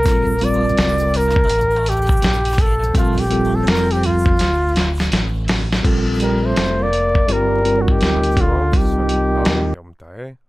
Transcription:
0.00 0.46 A#4 loud
0.04 0.74 A#1 loud
0.04 0.33 G3 medium
0.04 0.34 C4 medium
0.04 0.34 F4 medium
0.04 0.34 A4 medium
0.04 kick loud
0.04 closed hi-hat loud
0.41 1.44 G3 medium
0.41 1.45 C4 medium
0.41 1.45 F4 medium
0.41 1.45 A#4 medium
0.41 1.18 D5 loud
0.41 closed hi-hat medium
0.77 1.47 C2 medium
0.77 snare loud
0.77 closed hi-hat medium
1.14 1.90 A#4 loud
1.14 closed hi-hat medium
1.36 kick medium
1.50 2.19 A1 medium
1.50 closed hi-hat loud
1.86 2.62 G4 medium
1.86 closed hi-hat medium
2.09 kick medium
2.22 2.91 A#1 medium
2.22 snare loud
2.22 closed hi-hat medium
2.45 closed hi-hat medium
2.58 2.96 A4 medium
2.58 kick loud
2.58 closed hi-hat medium
2.94 3.63 A#1 loud
2.94 3.22 G3 medium
2.94 3.23 C4 medium
2.94 3.23 F4 medium
2.94 3.23 A4 medium
2.94 kick loud
2.94 closed hi-hat loud
2.98 3.21 F4 medium
3.18 3.57 G4 medium
3.18 closed hi-hat medium
3.30 4.33 G3 medium
3.30 4.34 C4 medium
3.30 4.34 F4 medium
3.30 4.34 A4 medium
3.30 closed hi-hat medium
3.55 3.71 A4 medium
3.67 4.40 F2 medium
3.67 3.94 A#4 loud
3.67 snare loud
3.67 closed hi-hat medium
3.91 4.07 G4 medium
3.91 closed hi-hat medium
4.03 5.13 F4 loud
4.03 closed hi-hat medium
4.26 kick medium
4.39 5.08 D2 medium
4.39 snare medium
4.39 closed hi-hat loud
4.76 snare medium
4.76 closed hi-hat medium
5.00 snare medium
5.12 5.81 A1 loud
5.12 snare medium
5.12 closed hi-hat medium
5.48 snare loud
5.48 open hi-hat medium
5.72 snare loud
5.83 6.53 A#1 medium
5.83 6.86 G3 medium
5.83 6.87 C4 medium
5.83 6.87 F4 medium
5.83 6.87 A4 loud
5.83 kick loud
5.83 closed hi-hat loud
5.83 crash medium
6.20 6.45 G3 medium
6.20 6.47 A#4 medium
6.20 closed hi-hat medium
6.44 6.82 A3 medium
6.44 6.84 C5 medium
6.56 7.25 F1 medium
6.56 snare loud
6.56 closed hi-hat medium
6.80 7.32 A#3 loud
6.80 7.34 D5 loud
6.93 closed hi-hat medium
7.15 kick medium
7.28 7.98 G1 loud
7.28 7.59 G3 medium
7.28 7.81 G3 medium
7.28 7.59 C4 medium
7.28 7.60 F4 medium
7.28 7.60 A#4 medium
7.28 closed hi-hat medium
7.32 7.83 A#4 loud
7.64 8.41 G3 medium
7.64 8.41 C4 medium
7.64 8.42 F4 medium
7.64 8.42 A#4 medium
7.64 closed hi-hat medium
7.79 7.90 D3 medium
7.79 7.93 F#4 medium
7.88 8.40 D#3 medium
7.88 8.42 G4 loud
7.88 kick medium
8.01 8.73 D2 medium
8.01 snare loud
8.01 closed hi-hat medium
8.23 closed hi-hat soft
8.37 8.76 D3 medium
8.37 kick medium
8.37 closed hi-hat medium
8.41 8.79 F4 medium
8.72 9.42 C2 loud
8.72 9.74 D#3 medium
8.72 9.74 G3 medium
8.72 9.74 C4 medium
8.72 9.74 F4 medium
8.72 9.74 A#4 medium
8.72 kick loud
8.72 closed hi-hat loud
8.77 9.74 G4 medium
9.09 closed hi-hat medium
9.45 9.74 D#2 medium
9.45 snare loud
9.45 closed hi-hat medium

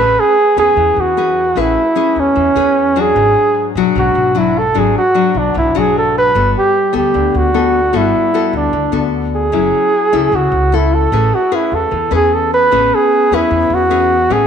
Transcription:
0.00 0.16 A1 medium
0.00 0.75 A3 soft
0.00 0.37 C#4 soft
0.00 0.37 G#4 soft
0.00 0.21 B4 loud
0.00 0.37 B4 medium
0.20 0.58 G#4 loud
0.57 0.75 E2 medium
0.57 1.14 C#4 medium
0.57 1.14 G#4 medium
0.57 1.02 G#4 medium
0.57 1.14 B4 medium
0.76 0.95 E2 medium
0.76 1.54 E3 soft
0.96 1.52 E2 medium
1.00 1.61 F#4 medium
1.17 1.42 C#4 medium
1.17 1.43 G#4 soft
1.17 1.43 B4 medium
1.56 1.74 A1 medium
1.56 2.34 A3 soft
1.56 1.82 C#4 soft
1.56 1.82 G#4 soft
1.56 1.82 B4 medium
1.60 2.21 E4 loud
1.96 2.52 C#4 medium
1.96 2.53 G#4 medium
1.96 2.53 B4 medium
2.16 2.35 E2 medium
2.16 3.02 C#4 medium
2.35 2.54 E2 medium
2.35 3.13 E3 medium
2.55 3.11 E2 medium
2.55 2.92 C#4 medium
2.55 2.93 G#4 medium
2.55 2.93 B4 medium
2.96 3.72 F#3 soft
2.96 3.72 D4 medium
2.96 3.73 F#4 medium
3.00 3.71 G#4 loud
3.16 3.34 G#1 medium
3.16 3.94 G#2 medium
3.75 3.94 B1 medium
3.75 4.33 F#3 medium
3.75 4.33 D4 medium
3.75 4.33 F#4 medium
3.95 4.14 B1 medium
3.95 4.73 G#2 medium
3.95 4.40 F#4 medium
4.15 4.71 B1 medium
4.35 4.61 F#3 medium
4.35 4.61 D4 soft
4.35 4.60 E4 medium
4.35 4.61 F#4 medium
4.58 4.80 A4 medium
4.74 4.94 G#1 medium
4.74 5.52 G#2 soft
4.74 5.00 F#3 soft
4.74 5.01 D4 soft
4.74 5.00 F#4 medium
4.79 4.97 G#4 medium
4.98 5.40 F#4 loud
5.15 5.71 F#3 soft
5.15 5.71 D4 medium
5.15 5.72 F#4 medium
5.35 5.53 B1 medium
5.35 5.56 D4 medium
5.54 5.73 B1 medium
5.54 6.32 G#2 soft
5.54 5.80 E4 medium
5.75 6.30 B1 medium
5.75 6.31 F#3 medium
5.75 6.31 D4 medium
5.75 6.32 F#4 medium
5.75 5.96 G#4 medium
5.98 6.15 A4 medium
6.18 6.53 B4 medium
6.35 6.53 G1 medium
6.35 7.12 G3 soft
6.35 6.74 B3 soft
6.35 6.74 F#4 soft
6.35 6.75 A4 medium
6.59 6.93 G4 medium
6.93 7.13 D2 medium
6.93 7.50 B3 medium
6.93 7.50 A4 medium
6.97 7.38 G4 medium
7.14 7.33 D2 medium
7.14 7.92 D3 soft
7.34 7.90 D2 medium
7.34 7.98 F#4 medium
7.54 7.80 B3 medium
7.54 7.80 F#4 soft
7.54 7.80 A4 medium
7.93 8.12 G1 loud
7.93 8.71 G3 medium
7.93 8.30 B3 soft
7.93 8.55 E4 medium
7.93 8.30 F#4 medium
7.93 8.30 A4 medium
8.34 8.73 B3 medium
8.34 8.73 F#4 medium
8.34 8.74 A4 medium
8.53 8.72 D2 medium
8.53 9.04 D4 medium
8.73 8.91 D2 medium
8.73 9.51 D3 soft
8.92 9.48 D2 medium
8.92 9.49 B3 medium
8.92 9.49 F#4 medium
8.92 9.49 A4 medium
9.36 10.37 G#4 medium
9.52 9.71 F#1 medium
9.52 10.30 F#3 medium
9.52 9.92 C#4 soft
9.52 9.93 E4 soft
10.13 10.31 C#2 medium
10.13 10.69 C#4 medium
10.13 10.69 E4 medium
10.13 10.69 A4 medium
10.32 10.51 C#2 medium
10.32 11.10 C#3 medium
10.32 10.77 F#4 medium
10.52 11.08 C#2 medium
10.72 11.09 C#4 medium
10.72 11.10 E4 soft
10.72 10.96 E4 medium
10.72 11.09 A4 medium
10.95 11.36 A4 medium
11.12 11.31 A1 medium
11.12 11.90 A3 medium
11.12 11.38 C#4 soft
11.12 11.38 G#4 medium
11.12 11.38 B4 medium
11.35 11.56 F#4 medium
11.52 11.91 C#4 soft
11.52 11.76 E4 medium
11.52 11.91 G#4 medium
11.52 11.92 B4 medium
11.72 11.90 E2 medium
11.72 12.13 A4 medium
11.91 12.10 E2 medium
11.91 12.69 E3 soft
12.11 12.67 E2 medium
12.11 12.68 C#4 medium
12.11 12.68 G#4 soft
12.11 12.68 B4 medium
12.15 12.35 G#4 medium
12.34 12.53 A4 medium
12.54 12.96 B4 loud
12.71 12.90 A1 loud
12.71 13.49 A3 soft
12.71 14.47 B3 medium
12.71 13.28 C#4 medium
12.71 13.28 G#4 soft
12.71 13.28 B4 medium
12.95 13.36 G#4 medium
13.31 13.50 E2 medium
13.31 13.88 C#4 medium
13.31 13.76 E4 medium
13.31 13.88 G#4 medium
13.31 13.89 B4 medium
13.50 13.69 E2 medium
13.50 14.29 E3 soft
13.70 14.26 E2 medium
13.74 14.34 F#4 loud
13.90 14.16 C#4 medium
13.90 14.16 G#4 medium
13.90 14.17 B4 medium
14.30 14.47 A1 medium
14.30 14.47 A3 soft
14.30 14.47 C#4 soft
14.30 14.47 G#4 soft
14.30 14.47 G#4 medium
14.30 14.47 B4 soft

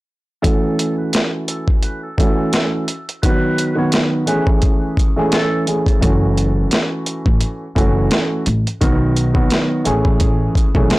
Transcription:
0.42 2.05 E3 medium
0.42 2.05 A3 medium
0.42 2.06 C#4 medium
0.42 2.06 F#4 medium
0.42 0.95 A4 loud
0.42 kick medium
0.42 closed hi-hat loud
0.79 closed hi-hat medium
0.98 1.12 B4 medium
1.13 snare loud
1.13 closed hi-hat medium
1.48 1.66 A4 medium
1.48 closed hi-hat medium
1.68 kick medium
1.83 2.01 B4 medium
1.83 closed hi-hat medium
2.03 2.17 A4 medium
2.17 2.83 E3 medium
2.17 2.83 A3 medium
2.17 2.84 C#4 medium
2.17 2.84 F#4 loud
2.17 2.69 A4 medium
2.17 kick medium
2.17 closed hi-hat medium
2.53 snare loud
2.53 closed hi-hat medium
2.88 closed hi-hat medium
3.09 closed hi-hat medium
3.23 3.72 D#3 loud
3.23 3.73 F#3 medium
3.23 3.73 B3 medium
3.23 3.74 F#4 loud
3.23 3.74 B4 loud
3.23 kick medium
3.23 closed hi-hat loud
3.58 closed hi-hat medium
3.75 4.27 D#3 medium
3.75 4.28 F#3 medium
3.75 4.28 B3 medium
3.75 4.28 F#4 loud
3.75 3.92 C#5 medium
3.92 snare loud
3.92 closed hi-hat medium
4.26 5.08 E3 medium
4.26 5.09 A3 medium
4.26 5.09 C#4 medium
4.26 5.10 G#4 medium
4.26 4.45 B4 medium
4.26 closed hi-hat medium
4.47 kick loud
4.62 kick loud
4.62 closed hi-hat medium
4.97 kick medium
4.97 closed hi-hat medium
5.16 5.29 E3 medium
5.16 5.30 A3 medium
5.16 5.30 C#4 medium
5.16 5.36 G#4 medium
5.30 5.64 E3 medium
5.30 5.64 A3 medium
5.30 5.65 C#4 medium
5.30 5.64 A4 medium
5.30 5.65 A4 medium
5.30 snare loud
5.30 closed hi-hat medium
5.66 5.99 E3 medium
5.66 6.00 A3 medium
5.66 6.00 C#4 medium
5.66 6.00 G#4 medium
5.66 closed hi-hat medium
5.86 kick medium
5.86 closed hi-hat medium
6.01 6.63 F#1 loud
6.01 7.63 E3 medium
6.01 7.64 A3 medium
6.01 7.64 C#4 medium
6.01 7.65 F#4 medium
6.01 kick medium
6.01 closed hi-hat loud
6.38 closed hi-hat medium
6.71 snare loud
6.71 closed hi-hat loud
7.06 closed hi-hat medium
7.26 7.40 A1 medium
7.26 kick loud
7.41 closed hi-hat medium
7.75 8.07 F#1 medium
7.75 8.41 E3 medium
7.75 8.41 A3 medium
7.75 8.42 C#4 medium
7.75 8.42 F#4 loud
7.75 kick medium
7.75 closed hi-hat medium
8.11 snare loud
8.11 closed hi-hat medium
8.46 8.63 A1 medium
8.46 closed hi-hat medium
8.67 closed hi-hat medium
8.81 9.42 B1 loud
8.81 9.30 D#3 loud
8.81 9.31 F#3 medium
8.81 9.31 B3 medium
8.81 9.32 F#4 loud
8.81 kick medium
8.81 closed hi-hat loud
9.16 closed hi-hat medium
9.33 9.85 D#3 medium
9.33 9.86 F#3 medium
9.33 9.86 B3 medium
9.33 9.86 F#4 loud
9.33 kick medium
9.50 snare loud
9.50 closed hi-hat medium
9.84 10.47 A1 medium
9.84 10.66 E3 medium
9.84 10.67 A3 medium
9.84 10.67 C#4 medium
9.84 10.68 G#4 loud
9.84 closed hi-hat medium
10.05 kick loud
10.20 kick medium
10.20 closed hi-hat medium
10.55 kick medium
10.55 closed hi-hat medium
10.74 10.89 B1 medium
10.74 10.87 E3 medium
10.74 10.88 A3 medium
10.74 10.89 C#4 medium
10.74 10.89 G#4 medium
10.74 kick medium
10.88 10.99 E3 medium
10.88 10.99 A3 medium
10.88 10.99 C#4 medium
10.88 10.99 G#4 medium
10.88 snare loud
10.88 closed hi-hat medium

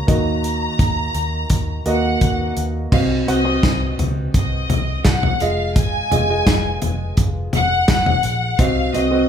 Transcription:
0.00 0.08 F#4 medium
0.00 0.10 C#5 medium
0.07 0.67 D#2 medium
0.07 1.10 D#3 medium
0.07 1.22 A#3 medium
0.07 1.22 F#4 medium
0.07 1.22 D#5 medium
0.07 2.18 A#5 medium
0.07 kick medium
0.07 closed hi-hat medium
0.44 closed hi-hat medium
0.79 1.08 D#2 medium
0.79 kick medium
0.79 closed hi-hat medium
1.15 1.44 D#2 medium
1.15 closed hi-hat medium
1.50 1.79 D#2 medium
1.50 kick medium
1.50 closed hi-hat medium
1.86 2.15 D#2 medium
1.86 2.71 A#3 medium
1.86 2.71 F#4 medium
1.86 2.71 D#5 medium
1.86 2.53 F#5 medium
1.86 closed hi-hat medium
2.21 2.50 D#2 medium
2.21 kick medium
2.21 closed hi-hat medium
2.57 2.86 D#2 medium
2.57 closed hi-hat medium
2.92 3.21 C2 medium
2.92 3.95 C3 soft
2.92 3.20 C4 medium
2.92 3.21 F#4 medium
2.92 3.21 D#5 medium
2.92 3.08 F5 medium
2.92 kick medium
2.92 crash medium
3.27 3.57 C2 medium
3.27 3.42 C4 medium
3.27 3.42 F#4 medium
3.27 3.95 D#5 medium
3.27 3.42 F#5 medium
3.27 closed hi-hat medium
3.44 4.59 C4 medium
3.44 4.59 F#4 medium
3.44 4.59 C5 medium
3.63 3.92 C2 medium
3.63 kick loud
3.63 snare medium
3.63 closed hi-hat medium
3.99 4.28 C#2 medium
3.99 closed hi-hat medium
3.99 floor tom medium
4.34 4.63 C2 medium
4.34 5.02 D#5 medium
4.34 kick medium
4.34 closed hi-hat medium
4.70 4.99 C2 medium
4.70 closed hi-hat medium
4.70 floor tom medium
5.04 5.34 C2 medium
5.04 5.38 F#5 medium
5.04 kick medium
5.04 snare medium
5.04 closed hi-hat medium
5.23 floor tom medium
5.40 5.99 F1 medium
5.40 5.98 G#3 medium
5.40 5.98 F4 medium
5.40 5.98 D#5 medium
5.40 5.76 F5 medium
5.40 closed hi-hat medium
5.76 7.14 G#5 medium
5.76 kick loud
5.76 closed hi-hat medium
6.11 6.41 F1 medium
6.11 6.26 G#3 medium
6.11 6.26 F4 medium
6.11 6.26 D#5 medium
6.11 closed hi-hat medium
6.11 floor tom medium
6.29 7.43 G#3 medium
6.29 7.43 F4 medium
6.29 7.43 D#5 medium
6.47 6.76 F1 medium
6.47 kick loud
6.47 snare medium
6.47 closed hi-hat medium
6.82 7.12 F1 medium
6.82 closed hi-hat medium
6.82 floor tom medium
7.17 7.47 F1 medium
7.17 kick medium
7.17 closed hi-hat medium
7.53 7.83 F1 medium
7.53 8.56 F#5 loud
7.53 closed hi-hat medium
7.53 floor tom medium
7.88 8.18 F1 medium
7.88 kick loud
7.88 snare loud
7.88 closed hi-hat medium
8.06 floor tom medium
8.23 8.53 A#1 medium
8.23 closed hi-hat medium
8.59 8.88 C2 medium
8.59 9.29 C3 medium
8.59 8.88 C4 medium
8.59 8.88 F#4 medium
8.59 8.88 D#5 medium
8.59 8.95 F5 medium
8.59 kick loud
8.59 closed hi-hat medium
8.94 9.24 C2 medium
8.94 9.09 C4 medium
8.94 9.09 F#4 medium
8.94 9.29 D#5 medium
8.94 9.09 D#5 medium
8.94 closed hi-hat medium
9.11 9.29 C4 medium
9.11 9.29 F#4 medium
9.11 9.29 D#5 medium

